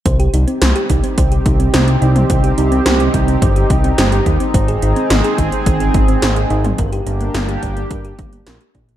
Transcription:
<<
  \new Staff \with { instrumentName = "Synth arpeggio sound" } { \time 4/4 \key c \minor \tempo 4 = 107 c''16 g'16 ees'16 c'16 c''16 g'16 ees'16 c'16 c''16 g'16 ees'16 c'16 c''16 g'16 ees'16 c'16 | c''16 g'16 ees'16 c'16 c''16 g'16 ees'16 c'16 c''16 g'16 ees'16 c'16 c''16 g'16 ees'16 c'16 | c''16 aes'16 ees'16 c'16 c''16 aes'16 ees'16 c'16 c''16 aes'16 ees'16 c'16 c''16 aes'16 ees'16 c'16 | bes'16 g'16 d'16 bes16 bes'16 g'16 d'16 bes16 bes'16 g'16 d'16 bes16 bes'16 g'16 d'16 bes16 | }
  \new Staff \with { instrumentName = "Analog synth pad" } { \time 4/4 \key c \minor << { <c' g'>1~ | <c' g'>1 | <c' aes'>1 | <bes g'>1 | } \\ { ees'1~ | ees'1~ | ees'1 | d'1 | } >> }
  \new Staff \with { instrumentName = "Analog synth bass" } { \clef bass \time 4/4 \key c \minor c,8 c,8 c,8 c,8 c,8 c,8 c,8 c,8 | c,8 c,8 c,8 c,8 g,,8 c,8 g,,8 ees,8 | aes,,8 aes,,8 aes,,8 aes,,8 aes,,8 aes,,8 aes,,8 aes,,8 | g,,8 g,,8 g,,8 g,,8 g,8 g,,8 bes,,8 bes,,8 | }
  \new DrumStaff \with { instrumentName = "Drums" } \drummode { \time 4/4 <hh bd>16 hh16 hh16 hh16 <hh sn>16 hh16 <hh bd>16 hh16 <hh bd>16 hh16 <hh bd>16 hh16 <hh sn>16 hh16 hh16 <hh toml>16 | <hh bd>16 hh16 hh16 hh16 <hh sn>16 hh16 <hh bd>16 hh16 <hh bd>16 hh16 <hh bd>16 hh16 <hh sn>16 hh16 <hh bd>16 hh16 | <hh bd>16 hh16 hh16 hh16 <hh sn>16 hh16 <hh bd>16 hh16 <hh bd>16 hh16 <hh bd>16 hh16 <hh sn>16 hh16 hh16 <hh toml>16 | <hh bd>16 hh16 hh16 hh16 <hh sn>16 hh16 <hh bd>16 hh16 <hh bd>16 hh16 <hh bd>16 hh16 <hh sn>16 hh16 <hh bd>16 hh16 | }
>>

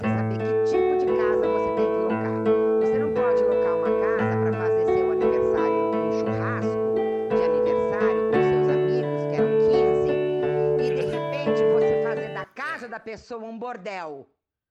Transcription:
\new Staff \with { instrumentName = "Steel-string acoustic guitar" } { \time 12/8 \key d \major \tempo 4. = 58 << { r8 a8 fis'8 a8 e'8 a4 a8 g'8 a8 e'8 a8 | r8 a8 fis'8 a8 e'8 a4 a8 g'8 a8 e'8 a8 | <a d' fis'>8 d'8 e'8 d'8 fis'8 d'4 d'8 e'8 d'8 g'8 d'8 | } \\ { a,4. e4. a,4. e4. | a,4. e4. a,4. e4. | d4. a4. d4. a4. | } >> }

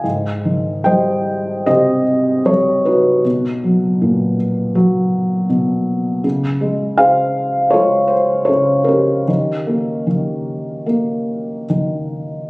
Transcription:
<<
  \new Staff \with { instrumentName = "Felt piano" } { \time 4/4 \key aes \major \tempo 4 = 76 << { r4 g''4 ees''4 des''8 ces''8~ | ces''4. r2 r8 | r4 f''4 des''8 c''8 des''8 bes'8~ | bes'2. r4 | } \\ { r4 <c'' ees''>4 <g' c''>4. <ees' ges'>8~ | <ees' ges'>4. r2 r8 | r4 <aes' c''>4 <f' aes'>4. <des' g'>8~ | <des' g'>2. r4 | } >> }
  \new Staff \with { instrumentName = "Felt piano" } { \clef bass \time 4/4 \key aes \major aes,8 ees8 g4 c4 g4 | b,8 fis8 ais,4 fis4 b,4 | des8 aes8 des4 aes4 des4 | ees8 bes8 ees4 bes4 ees4 | }
>>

